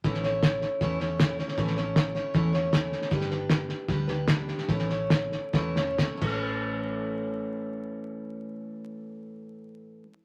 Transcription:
<<
  \new Staff \with { instrumentName = "Steel-string acoustic guitar" } { \time 4/4 \key a \mixolydian \tempo 4 = 146 <a, e a cis' e' cis''>8 <a cis' e' cis''>4. <a, e a cis' e' cis''>8 <a cis' e' cis''>8 <a cis' e' cis''>8 <a cis' e' cis''>8 | <a, e a cis' e' cis''>8 <a cis' e' cis''>4 <a cis' e' cis''>8 <a, e a cis' e' cis''>8 <a cis' e' cis''>8 <a cis' e' cis''>4 | <g d' g' b'>8 <d' g' b'>4. <g d' g' b'>8 <d' g' b'>8 <g d' g' b'>4 | <a, e a cis' e' cis''>8 <a cis' e' cis''>4. <a, e a cis' e' cis''>8 <a cis' e' cis''>8 <a cis' e' cis''>8 <a, e a cis' e' cis''>8~ |
<a, e a cis' e' cis''>1~ | <a, e a cis' e' cis''>1 | }
  \new Staff \with { instrumentName = "Fingered electric bass" } { \clef bass \time 4/4 \key a \mixolydian a,,2 e,2 | a,,2 e,2 | g,,2 d,2 | a,,2 e,,4. a,,8~ |
a,,1~ | a,,1 | }
  \new DrumStaff \with { instrumentName = "Drums" } \drummode { \time 4/4 <bd sn>16 sn16 sn8 <hhp bd sn>8 sn8 <bd sn>8 sn8 <hhp bd sn>8 sn16 sn16 | <bd sn>16 sn16 sn8 <hhp bd sn>8 sn8 <bd sn>8 sn8 <hhp bd sn>8 sn16 sn16 | <bd sn>16 sn16 sn8 <hhp bd sn>8 sn8 <bd sn>8 sn8 <hhp bd sn>8 sn16 sn16 | <bd sn>16 sn16 sn8 <hhp bd sn>8 sn8 <bd sn>8 sn8 <hhp bd sn>8 <cymc bd>8 |
r4 r4 r4 r4 | r4 r4 r4 r4 | }
>>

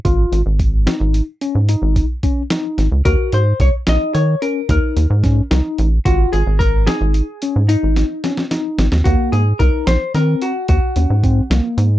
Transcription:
<<
  \new Staff \with { instrumentName = "Hollow-body jazz guitar" } { \time 11/8 \key ees \dorian \tempo 4 = 110 r1 r4. | bes'8 c''8 des''8 ees''8 des''8 bes'8 bes'2 r8 | ges'8 aes'8 bes'8 aes'4. ees'2 r8 | ges'8 aes'8 bes'8 c''8 bes'8 ges'8 ges'2 r8 | }
  \new Staff \with { instrumentName = "Tine electric piano" } { \time 11/8 \key ees \dorian f'4 r8 ees'4 des'8 ees'4 des'8 ees'4 | ges'4 r8 ees'4 des'8 ees'4 des'8 ees'4 | f'4 r8 ees'4 des'8 ees'4 des'8 ees'4 | bes4 ees'4 c'4 r8 des'8 c'8 bes4 | }
  \new Staff \with { instrumentName = "Analog synth bass" } { \clef bass \time 11/8 \key ees \dorian aes,,8 aes,,16 aes,,4 aes,,8 r8 aes,8 aes,,8 r4 r16 aes,,16 des,16 | ees,16 r16 aes,8 c,16 r16 bes,,16 r16 ees8 r8 ees,16 r16 ees,16 aes,8. c,16 r16 a,,8 | aes,,8 aes,,16 aes,,4 aes,,8 r8 aes,8 aes,,8 r4 r16 aes,,16 ees,16 | ees,16 r16 aes,8 c,16 r16 bes,,16 r16 ees8 r8 ees,16 r16 ees,16 aes,8. c,16 r16 aes,8 | }
  \new DrumStaff \with { instrumentName = "Drums" } \drummode { \time 11/8 <hh bd>8 hh8 <hh bd>8 <hh sn>8 hh8 hh8 hh8 <hh bd>8 <hh bd>8 <hh sn>8 <hh sn>8 | <hh bd>8 hh8 <hh bd>8 <hh sn>8 hh8 hh8 <hh bd>8 hh8 <hh bd sn>8 <hh sn>8 hh8 | <hh bd>8 hh8 <hh bd>8 <hh sn>8 hh8 hh8 hh8 <hh sn>8 <hh sn>16 sn16 <hh sn>8 <hh sn>16 sn16 | <hh bd>8 hh8 <hh bd>8 <hh sn>8 <hh sn>8 hh8 <hh bd>8 hh8 <hh bd>8 <hh sn>8 hh8 | }
>>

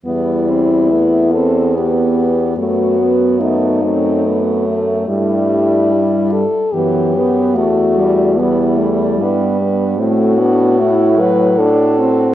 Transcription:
<<
  \new Staff \with { instrumentName = "French horn" } { \time 3/4 \key e \minor \tempo 4 = 73 e'4. a'8 g'4 | fis'4 dis'4. r8 | e'4. a'8 g'4 | fis'4 e'4. r8 |
fis'4. b'8 a'4 | }
  \new Staff \with { instrumentName = "French horn" } { \time 3/4 \key e \minor g4 a8 b4. | b4 a8 c'8 b8 a8~ | a4 g8 r8 b8 b8 | a4 g4 b8 b8 |
c'8 d'8 e'8 fis'4. | }
  \new Staff \with { instrumentName = "French horn" } { \time 3/4 \key e \minor b8 c'8 b8 c'8 b4 | a8 b8 b8 a4. | g4. r8 e8 b8 | a8 g8 b8 a8 g4 |
a8 b8 a8 fis8 d'8 c'8 | }
  \new Staff \with { instrumentName = "French horn" } { \clef bass \time 3/4 \key e \minor e,2. | fis,2. | g,4. r8 fis,4 | e,2 g,4 |
a,2. | }
>>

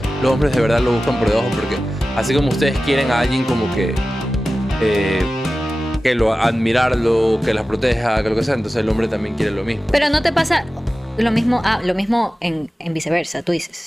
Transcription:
<<
  \new Staff \with { instrumentName = "Tonewheel organ" } { \time 4/4 \key c \major \tempo 4 = 122 <d' g' b' d''>4. <bes f' bes' f''>4 <d' g' b' d''>4. | <c' g' c'' g''>4. <bes ees' bes' ees''>4 <g c' g' c''>4.~ | <g c' g' c''>4. <bes ees' bes' ees''>4 r8 <bes ees' bes' ees''>4 | r1 |
r1 | r1 | }
  \new Staff \with { instrumentName = "Distorted electric guitar" } { \clef bass \time 4/4 \key c \major <g, d g>8 <g, d>8 <g, d>8 <bes, f bes>4 <g d' g'>8 <c g c'>8 <g, d>8 | <c g c'>8 <c g>8 <c g>8 <ees bes ees'>4 <c' g' c''>8 <f c' f'>8 <c g>8 | <c g c'>8 <c g>8 <c g>8 <ees bes ees'>4 <c' g' c''>8 <ees bes ees'>4 | r1 |
r1 | r1 | }
  \new Staff \with { instrumentName = "Overdriven electric guitar" } { \clef bass \time 4/4 \key c \major <g, d g>8 <g, d>8 <g, d>8 <bes, f bes>4 <g d' g'>8 <c g c'>8 <g, d>8 | <c g c'>8 <c g>8 <c g>8 <ees bes ees'>4 <c' g' c''>8 <f c' f'>8 <c g>8 | <c g c'>8 <c g>8 <c g>8 <ees bes ees'>4 <c' g' c''>8 <ees bes ees'>4 | r1 |
r1 | r1 | }
  \new Staff \with { instrumentName = "Picked electric bass" } { \clef bass \time 4/4 \key c \major g,,8 g,,8 g,,8 bes,,4 g,8 c,8 g,,8 | c,8 c,8 c,8 ees,4 c8 f,8 c,8 | c,8 c,8 c,8 ees,4 c8 ees,4 | r8 g,,8 g,,8 g,,8 d,4 c,8 g,,8 |
r8 g,,8 g,,8 g,,8 d,4 c,8 g,,8 | r8 f,,8 f,,8 f,,8 c,4 a,,8 f,,8 | }
  \new DrumStaff \with { instrumentName = "Drums" } \drummode { \time 4/4 <bd cymr>8 cymr16 bd16 <cymr sn>8 <bd cymr>8 cymr8 <bd cymr>8 <cymr sn>8 cymr8 | <bd cymr>8 cymr16 bd16 <cymr sn>8 <bd cymr>8 cymr8 <bd cymr>8 <cymr sn>8 cymr8 | <bd cymr>8 cymr16 bd16 <cymr sn>16 sn16 <bd cymr>8 cymr8 <bd cymr>8 <cymr sn>8 cymr8 | <hho bd>8 bd8 <hho sn>4 <hho bd>4 <hho sn>4 |
<hho bd>8 bd8 <hho sn>4 <hho bd>4 <hho sn>4 | <hho bd>8 bd8 <hho sn>4 <hho bd>4 <hho sn>4 | }
>>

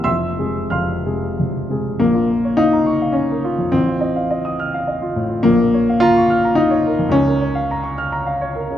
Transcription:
\new Staff \with { instrumentName = "Grand piano" } { \time 3/4 \key f \minor \tempo 4 = 106 << { <e'' c''' e'''>4 <f'' c''' f'''>4. r8 | \key bes \minor bes4 ees'4 des'4 | c'2~ c'8 r8 | bes4 f'4 ees'4 |
des'2~ des'8 r8 | } \\ { <f,, f,>8 <c aes aes'>8 <f,, f,>8 <c aes aes'>8 <f,, f,>8 <c aes aes'>8 | bes,,16 f'16 bes'16 des''16 f''16 bes''16 des'''16 f''16 des''16 bes'16 f'16 f,16 | a,,16 f'16 ees''16 f''16 ees''16 ees'''16 f'''16 f''16 ees''16 f'16 a,16 f'16 | bes,,16 bes'16 des''16 f''16 bes''16 des'''16 f'''16 bes''16 f''16 des''16 bes'16 f,16 |
des,16 bes'16 des''16 f''16 bes''16 des'''16 f'''16 bes''16 f''16 des''16 bes'16 des16 | } >> }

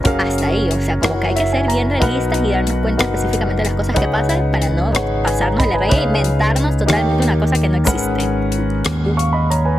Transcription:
<<
  \new Staff \with { instrumentName = "Grand piano" } { \time 6/8 \key fis \major \tempo 4. = 61 << { r2 e''16 gis''16 ais''8 | r2. | r2 <b' gis''>16 <cis'' ais''>16 <dis'' b''>16 <b' gis''>16~ | <b' gis''>16 r2 r8. |
r2 <eis'' cis'''>16 <dis'' b''>16 <cis'' ais''>16 <b' gis''>16 | } \\ { <cis' fis' gis' ais' eis''>4 r8 <e' fis' ais' cis'' fis''>4 r8 | <dis' fis' ais' b' fis''>4 r8 <dis' fis' ais' b' fis''>4 r8 | <dis' gis' b' cis'' fis''>4 r8 <dis' gis' b' cis'' fis''>4 r8 | <dis' gis' b' cis'' e'' eis''>4 r8 <dis' g' ais' cis'' eis'' g''>4 r8 |
<cis' gis' ais' b' fis''>4 r2 | } >> }
  \new Staff \with { instrumentName = "Grand piano" } { \clef bass \time 6/8 \key fis \major r2. | b,4. r4. | cis4. r4. | cis4. dis4. |
gis,4. r4. | }
  \new Staff \with { instrumentName = "Fingered electric bass" } { \clef bass \time 6/8 \key fis \major fis,,4. fis,,4. | b,,4. fis,,4. | cis,4. gis,,4. | cis,4. dis,4. |
gis,,4. dis,4. | }
  \new DrumStaff \with { instrumentName = "Drums" } \drummode { \time 6/8 <hh bd>8 hh8 hh8 <hh ss>8 hh8 hh8 | <hh bd>8 hh8 hh8 <hh ss>8 hh8 hh8 | <hh bd>8 hh8 hh8 <hh ss>8 hh8 <hh bd>8 | <hh bd>8 hh8 hh8 <hh ss>8 hh8 hh8 |
<hh bd>8 hh8 hh8 <hh ss>8 hh8 hh8 | }
>>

